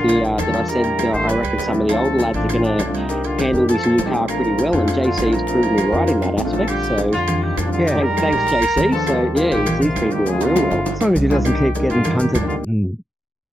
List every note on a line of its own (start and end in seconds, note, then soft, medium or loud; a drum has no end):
0.00 0.36 A#1 medium
0.00 0.22 D3 medium
0.00 0.31 G3 medium
0.00 0.31 A#3 medium
0.00 0.31 D4 medium
0.00 0.22 F4 loud
0.00 0.31 F4 medium
0.08 high bongo medium
0.08 high conga soft
0.08 high timbale medium
0.08 claves medium
0.08 maracas medium
0.23 high conga soft
0.23 maracas soft
0.38 1.08 E2 medium
0.38 0.71 D#3 medium
0.38 0.70 A4 loud
0.38 high bongo medium
0.38 low bongo medium
0.38 high conga medium
0.38 high timbale medium
0.38 low timbale medium
0.38 claves medium
0.38 maracas medium
0.47 0.63 G3 medium
0.47 0.63 A#3 medium
0.47 0.63 D4 medium
0.47 0.63 F4 medium
0.54 high conga soft
0.54 high timbale medium
0.54 maracas soft
0.68 0.80 G3 medium
0.68 1.16 G3 medium
0.68 0.80 A#3 medium
0.68 0.80 D4 medium
0.68 0.80 E4 medium
0.68 1.15 A#4 loud
0.68 high bongo medium
0.68 high conga soft
0.68 maracas medium
0.84 1.05 G3 medium
0.84 1.05 A#3 medium
0.84 1.05 D4 medium
0.84 1.05 E4 medium
0.84 high bongo soft
0.84 high conga soft
0.84 high timbale medium
0.84 maracas soft
0.99 high bongo medium
0.99 high conga medium
0.99 high timbale medium
0.99 low timbale medium
0.99 claves medium
0.99 maracas medium
1.13 1.42 A1 medium
1.13 1.29 G3 medium
1.13 1.31 A3 medium
1.13 1.29 A#3 medium
1.13 1.29 D4 medium
1.13 1.29 E4 medium
1.13 1.30 C5 loud
1.13 high bongo soft
1.13 maracas soft
1.28 1.74 G3 medium
1.28 1.74 B4 loud
1.28 high bongo medium
1.28 high conga soft
1.28 high timbale medium
1.28 maracas medium
1.43 1.57 C#2 medium
1.43 high bongo medium
1.43 high conga soft
1.43 high timbale medium
1.43 claves medium
1.43 maracas soft
1.58 2.28 D2 medium
1.58 high bongo medium
1.58 high conga medium
1.58 high timbale medium
1.58 low timbale medium
1.58 maracas medium
1.67 1.83 G3 medium
1.67 1.82 B3 medium
1.67 1.83 C#4 medium
1.67 1.83 E4 medium
1.73 low bongo medium
1.73 high conga medium
1.73 maracas soft
1.89 2.31 F3 medium
1.89 1.99 A3 medium
1.89 2.00 C4 medium
1.89 2.00 D4 medium
1.89 2.00 F4 medium
1.89 2.31 A4 loud
1.89 high bongo medium
1.89 high conga soft
1.89 high timbale medium
1.89 claves medium
1.89 maracas medium
2.04 2.25 A3 medium
2.04 2.25 C4 medium
2.04 2.25 D4 medium
2.04 2.25 F4 medium
2.04 high conga soft
2.04 maracas soft
2.18 high bongo medium
2.18 high conga medium
2.18 high timbale medium
2.18 low timbale medium
2.18 maracas medium
2.33 2.75 A1 loud
2.33 2.51 A#2 medium
2.33 2.71 A3 medium
2.33 2.71 C4 medium
2.33 2.52 D4 medium
2.33 2.71 D4 medium
2.33 2.72 F4 medium
2.33 high timbale medium
2.33 maracas soft
2.49 2.64 D3 medium
2.49 2.64 F4 loud
2.49 high bongo medium
2.49 high conga soft
2.49 high timbale medium
2.49 claves medium
2.49 maracas medium
2.64 2.96 A2 medium
2.64 2.97 D4 medium
2.64 high conga soft
2.64 maracas soft
2.78 3.48 C2 medium
2.78 high bongo medium
2.78 low bongo medium
2.78 high conga medium
2.78 high timbale medium
2.78 low timbale medium
2.78 claves medium
2.78 maracas medium
2.86 3.02 A3 medium
2.86 3.02 C4 medium
2.86 3.03 D4 medium
2.86 3.03 F4 medium
2.94 3.26 C3 medium
2.94 3.27 D#4 medium
2.94 high conga soft
2.94 high timbale medium
2.94 maracas soft
3.09 3.20 A#3 medium
3.09 3.20 D4 medium
3.09 3.20 D#4 medium
3.09 3.20 G4 medium
3.09 high bongo medium
3.09 high conga soft
3.09 maracas medium
3.24 3.41 D3 medium
3.24 3.45 A#3 medium
3.24 3.45 D4 medium
3.24 3.45 D#4 medium
3.24 3.41 F4 medium
3.24 high bongo soft
3.24 high conga soft
3.24 high timbale medium
3.24 maracas soft
3.39 3.69 D#3 medium
3.39 3.69 G4 medium
3.39 high bongo medium
3.39 high conga loud
3.39 high timbale medium
3.39 low timbale medium
3.39 claves medium
3.39 maracas medium
3.53 3.95 F2 loud
3.53 3.69 A#3 medium
3.53 3.69 D4 medium
3.53 3.69 D#4 medium
3.53 3.69 G4 medium
3.53 high bongo soft
3.53 maracas soft
3.69 4.11 F3 medium
3.69 4.11 A4 loud
3.69 high bongo medium
3.69 high conga soft
3.69 high timbale medium
3.69 maracas medium
3.83 high bongo soft
3.83 high conga soft
3.83 high timbale medium
3.83 claves medium
3.83 maracas soft
3.98 4.68 A#1 medium
3.98 high bongo medium
3.98 low bongo medium
3.98 high conga medium
3.98 high timbale medium
3.98 low timbale medium
3.98 maracas medium
4.06 4.22 A3 medium
4.06 4.22 C4 medium
4.06 4.22 D#4 medium
4.06 4.22 G4 medium
4.13 high conga medium
4.13 maracas soft
4.28 4.71 F3 medium
4.28 4.39 A3 medium
4.28 4.39 C4 medium
4.28 4.39 D4 medium
4.28 4.39 F4 medium
4.28 4.71 A#4 loud
4.28 high bongo medium
4.28 high conga soft
4.28 high timbale medium
4.28 claves medium
4.28 maracas medium
4.43 4.65 A3 medium
4.43 4.65 C4 medium
4.43 4.65 D4 medium
4.43 4.65 F4 medium
4.43 high conga soft
4.43 maracas soft
4.58 high bongo medium
4.58 high conga medium
4.58 high timbale medium
4.58 low timbale medium
4.58 maracas medium
4.72 5.15 F2 medium
4.72 5.10 A3 medium
4.72 5.10 C4 medium
4.72 5.10 D4 medium
4.72 5.10 F4 loud
4.72 high conga soft
4.72 high timbale medium
4.72 maracas soft
4.88 high bongo medium
4.88 high conga soft
4.88 high timbale medium
4.88 claves medium
4.88 maracas medium
5.03 5.34 D3 medium
5.03 5.34 F4 medium
5.03 high conga soft
5.03 maracas soft
5.17 5.87 A#1 medium
5.17 high bongo medium
5.17 low bongo medium
5.17 high conga medium
5.17 high timbale medium
5.17 low timbale medium
5.17 claves medium
5.17 maracas medium
5.26 5.42 A3 medium
5.26 5.42 C4 medium
5.26 5.42 D4 medium
5.26 5.42 F4 medium
5.33 6.38 F3 medium
5.33 6.38 A#4 loud
5.33 high conga soft
5.33 high timbale medium
5.33 maracas soft
5.47 5.59 A3 medium
5.47 5.59 C4 medium
5.47 5.59 D4 medium
5.47 5.59 F4 medium
5.47 high bongo medium
5.47 high conga soft
5.47 maracas medium
5.62 5.84 A3 medium
5.62 5.84 C4 medium
5.62 5.84 D4 medium
5.62 5.85 F4 medium
5.62 high bongo soft
5.62 high conga soft
5.62 high timbale medium
5.62 maracas soft
5.78 high bongo medium
5.78 high conga medium
5.78 high timbale medium
5.78 low timbale medium
5.78 claves medium
5.78 maracas medium
5.92 6.34 F2 medium
5.92 6.29 A#3 medium
5.92 6.29 C4 medium
5.92 6.30 D4 medium
5.92 6.30 F4 loud
5.92 high bongo soft
5.92 maracas soft
6.07 high bongo medium
6.07 high conga soft
6.07 high timbale medium
6.07 maracas medium
6.22 high bongo medium
6.22 high conga soft
6.22 high timbale medium
6.22 claves medium
6.22 maracas soft
6.37 7.07 A#1 medium
6.37 low bongo medium
6.37 high conga medium
6.37 high timbale medium
6.37 maracas medium
6.45 6.61 A3 medium
6.45 6.61 C4 medium
6.45 6.61 D4 medium
6.45 6.61 F4 medium
6.53 6.69 F3 medium
6.53 6.70 A4 medium
6.53 low bongo medium
6.53 high conga medium
6.53 low timbale medium
6.53 maracas soft
6.67 6.98 D3 medium
6.67 6.88 G3 medium
6.67 6.88 C4 medium
6.67 6.89 D4 medium
6.67 6.89 F4 medium
6.67 6.98 G4 loud
6.67 high bongo medium
6.67 high conga soft
6.67 high timbale medium
6.67 claves medium
6.67 maracas medium
6.83 high bongo soft
6.83 high conga soft
6.83 maracas medium
6.97 7.19 G3 medium
6.97 7.19 C4 medium
6.97 7.19 D4 medium
6.97 7.19 F4 medium
6.97 high bongo medium
6.97 high conga medium
6.97 high timbale medium
6.97 low timbale medium
6.97 maracas medium
7.12 7.54 F2 medium
7.12 7.44 D3 medium
7.12 7.45 F4 loud
7.12 high timbale medium
7.12 maracas soft
7.27 7.53 G3 medium
7.27 7.54 C4 medium
7.27 7.54 D4 medium
7.27 7.54 F4 medium
7.27 high bongo medium
7.27 high conga soft
7.27 low conga medium
7.27 high timbale loud
7.27 claves medium
7.27 maracas medium
7.42 7.59 D#3 medium
7.42 7.60 G4 medium
7.42 high bongo soft
7.42 high conga soft
7.57 8.27 F2 medium
7.57 7.72 A#2 medium
7.57 7.72 D4 loud
7.57 high bongo soft
7.57 low bongo medium
7.57 high conga medium
7.57 high timbale medium
7.57 low timbale medium
7.57 claves medium
7.57 maracas medium
7.65 7.86 G3 medium
7.65 7.86 C4 medium
7.65 7.86 D4 medium
7.65 7.86 F4 medium
7.72 7.89 D3 medium
7.72 7.90 F4 medium
7.72 high bongo soft
7.72 high conga soft
7.72 maracas soft
7.87 8.04 D#3 medium
7.87 8.04 G4 loud
7.87 high bongo medium
7.87 high conga soft
7.87 high timbale medium
7.87 maracas medium
7.94 8.05 G#3 medium
7.94 8.05 A#3 medium
7.94 8.05 D#4 medium
7.94 8.05 G4 medium
8.02 8.47 G3 medium
8.02 8.91 A#4 loud
8.02 high bongo soft
8.02 high conga soft
8.10 8.20 G#3 medium
8.10 8.21 A#3 medium
8.10 8.21 D#4 medium
8.10 8.21 G4 medium
8.17 high bongo medium
8.17 high conga loud
8.17 high timbale medium
8.17 low timbale medium
8.17 claves medium
8.17 maracas medium
8.24 8.47 G#3 medium
8.24 8.47 A#3 medium
8.24 8.47 D#4 medium
8.24 8.47 G4 medium
8.32 8.60 A#1 loud
8.32 high timbale medium
8.32 maracas soft
8.47 high bongo medium
8.47 high conga soft
8.47 maracas medium
8.61 8.75 D2 medium
8.61 high bongo soft
8.61 high conga soft
8.61 high timbale medium
8.61 claves medium
8.61 maracas medium
8.76 9.46 D#2 medium
8.76 high bongo soft
8.76 low bongo medium
8.76 high conga medium
8.76 high timbale medium
8.76 low timbale medium
8.76 maracas medium
8.91 9.34 F3 medium
8.91 9.02 G#3 medium
8.91 9.02 B3 medium
8.91 9.02 D4 medium
8.91 9.03 F4 medium
8.91 9.34 A4 loud
8.91 high bongo soft
8.91 high conga medium
8.91 maracas soft
9.07 9.28 G3 medium
9.07 9.28 A#3 medium
9.07 9.28 C4 medium
9.07 9.28 F4 medium
9.07 high bongo medium
9.07 high conga soft
9.07 high timbale medium
9.07 claves medium
9.07 maracas medium
9.22 high bongo soft
9.22 high conga soft
9.35 9.57 G3 medium
9.35 9.57 A#3 medium
9.35 9.57 C4 medium
9.35 9.57 F4 loud
9.35 high bongo medium
9.35 high conga medium
9.35 high timbale medium
9.35 low timbale medium
9.35 maracas medium
9.51 9.93 A#1 loud
9.51 9.83 D#3 medium
9.51 9.83 G4 loud
9.51 high conga soft
9.51 high timbale medium
9.51 maracas soft
9.65 9.92 G3 medium
9.65 9.92 A#3 medium
9.65 9.92 C4 medium
9.65 9.92 F4 medium
9.65 high bongo medium
9.65 high conga soft
9.65 low conga medium
9.65 high timbale loud
9.65 claves medium
9.65 maracas medium
9.81 10.13 C3 medium
9.81 10.13 F4 medium
9.81 high bongo soft
9.81 high conga soft
9.81 low conga medium
9.81 maracas medium
9.96 10.65 D2 medium
9.96 high bongo soft
9.96 low bongo medium
9.96 high conga medium
9.96 high timbale medium
9.96 low timbale medium
9.96 claves medium
9.96 maracas medium
10.03 10.24 G3 medium
10.03 10.24 A#3 medium
10.03 10.24 C4 medium
10.03 10.25 F4 medium
10.11 10.27 D#3 medium
10.11 10.30 G4 medium
10.11 high bongo soft
10.11 high conga soft
10.11 maracas soft
10.26 10.43 F3 medium
10.26 10.45 G#4 loud
10.26 high bongo medium
10.26 high conga soft
10.26 high timbale medium
10.26 maracas medium
10.32 10.43 G#3 medium
10.32 10.44 C4 medium
10.32 10.44 E4 medium
10.32 10.44 F4 medium
10.41 11.01 D3 medium
10.41 11.02 F4 medium
10.41 high bongo soft
10.41 high conga soft
10.41 high timbale loud
10.41 maracas medium
10.47 10.58 G#3 medium
10.47 10.59 C4 medium
10.47 10.59 E4 medium
10.47 10.59 F4 medium
10.56 high bongo loud
10.56 high conga loud
10.56 high timbale medium
10.56 claves medium
10.56 maracas medium
10.62 10.85 G#3 medium
10.62 10.85 C4 medium
10.62 10.85 E4 medium
10.62 10.86 F4 medium
10.70 10.98 G1 loud
10.70 high bongo medium
10.70 low timbale medium
10.70 maracas soft
10.86 low bongo loud
10.86 high conga soft
10.86 low timbale medium
10.86 maracas medium
11.00 11.14 B1 medium
11.00 low bongo medium
11.00 high conga soft
11.00 low timbale medium
11.00 claves medium
11.00 maracas medium
11.15 11.84 C2 medium
11.15 high conga medium
11.15 low timbale medium
11.15 maracas medium
11.30 11.37 F3 medium
11.30 11.40 G#3 medium
11.30 11.41 B3 medium
11.30 11.41 D4 medium
11.30 11.41 F4 medium
11.30 11.37 G#4 medium
11.30 low bongo medium
11.30 high conga medium
11.30 low timbale medium
11.30 maracas soft
11.45 11.73 D#3 medium
11.45 11.66 A#3 medium
11.45 11.66 D4 medium
11.45 11.66 D#4 medium
11.45 11.66 G4 medium
11.45 11.73 G4 loud
11.45 high bongo medium
11.45 high conga soft
11.45 high timbale medium
11.45 claves medium
11.45 maracas medium
11.61 high bongo soft
11.61 high conga soft
11.75 11.96 A#3 medium
11.75 11.96 D4 medium
11.75 11.96 D#4 medium
11.75 11.96 G4 medium
11.75 high bongo medium
11.75 high conga medium
11.75 high timbale medium
11.75 low timbale medium
11.75 maracas medium
11.90 12.31 G2 loud
11.90 12.18 D3 medium
11.90 12.18 F4 loud
11.90 high conga soft
11.90 high timbale medium
11.90 maracas soft
12.04 12.31 A#3 medium
12.04 12.31 D4 medium
12.04 12.31 D#4 medium
12.04 12.31 G4 medium
12.04 high bongo medium
12.04 high conga soft
12.04 low conga medium
12.04 high timbale loud
12.04 claves medium
12.04 maracas medium
12.19 12.34 D#3 medium
12.19 12.33 G4 medium
12.19 high bongo soft
12.19 high conga soft
12.19 low conga medium
12.19 maracas medium
12.33 12.65 D2 medium
12.33 12.48 A#2 medium
12.33 12.47 D4 medium
12.33 high bongo soft
12.33 low bongo medium
12.33 high conga medium
12.33 high timbale medium
12.33 low timbale medium
12.33 claves medium
12.33 maracas medium
12.42 12.63 A#3 medium
12.42 12.63 D4 medium
12.42 12.63 D#4 medium
12.42 12.63 G4 medium
12.48 12.56 D3 medium
12.48 12.55 F4 medium
12.48 high bongo soft
12.48 high conga soft
12.48 maracas soft